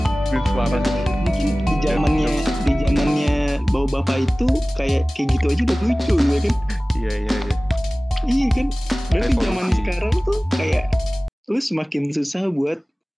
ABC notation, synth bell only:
X:1
M:4/4
L:1/16
Q:1/4=149
K:F#phr
V:1 name="Synth bell"
a3 b a6 f2 e4 | f3 g f6 e4 f2 | a3 b a6 f2 e4 | f3 g f6 e4 f2 |
a3 b a6 f2 e4 | f3 g f6 e4 f2 | a3 b a6 f2 e4 |]